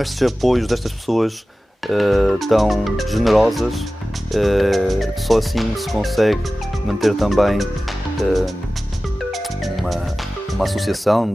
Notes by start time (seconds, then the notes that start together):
Already playing: G1
0.11 cabasa
0.28 cabasa
0.40 cabasa
0.56 mid tom
0.69 cabasa
0.85 cabasa
1.83 cross-stick
2.00 cross-stick
2.12 G#1 G4, kick, cabasa
2.28 F4, darbuka ka
2.41 D4, cabasa
2.57 G#1, darbuka ka, cabasa
2.70 F4, cabasa
2.86 D#1 G4, mid tom, darbuka tek
2.98 C5, darbuka ka, cabasa
3.15 kick, darbuka tek, cabasa
3.27 G#1, clap, cabasa
3.44 D4, darbuka ka
3.56 D4, kick, cabasa
3.73 G#1, mid tom, cabasa
3.86 cabasa
4.01 D#1, darbuka tek, darbuka dum
4.14 darbuka tek, cabasa
4.32 cabasa
4.43 G#1 G4, kick, cabasa
4.60 C5, mid tom, darbuka ka
4.72 F5, cabasa
4.88 G#1, darbuka ka, cabasa
5.01 D5, cabasa
5.16 D#1, darbuka tek, darbuka dum
5.29 darbuka ka, cabasa
5.45 kick, mid tom, darbuka tek, cabasa
5.58 G#1, clap, cabasa
5.75 G4, darbuka ka
5.86 F5, kick, darbuka dum, cabasa
6.04 G#1 C5, cabasa
6.17 cabasa
6.32 D#1 F4, mid tom, darbuka tek
6.45 G4, kick, cabasa
6.61 G5, darbuka ka, cabasa
6.73 G1 G4, kick, cabasa
6.90 F4, darbuka ka
7.02 D4, cabasa
7.19 G1, mid tom, darbuka ka, cabasa
7.31 F4, cabasa
7.48 D1 G4, darbuka tek
7.60 B4, darbuka ka, cabasa
7.76 kick, darbuka tek, cabasa
7.89 G1, clap, cabasa
8.05 D4, mid tom, darbuka ka
8.18 D4, kick, cabasa
8.34 G1, cabasa
8.48 cabasa
8.63 D1, darbuka tek, darbuka dum
8.76 darbuka tek, cabasa
8.93 mid tom, cabasa
9.04 G1 G4, kick, cabasa
9.21 B4, darbuka ka
9.33 F5, cabasa
9.50 G1, darbuka ka, cabasa
9.62 D5, cabasa
9.78 D1, mid tom, darbuka tek, darbuka dum
9.91 darbuka ka, cabasa
10.07 kick, darbuka tek, cabasa
10.20 G1, clap, cabasa
10.36 G4, darbuka ka
10.48 G4, kick, darbuka dum, cabasa
10.65 G2 D5, mid tom, cabasa
10.78 D5, cabasa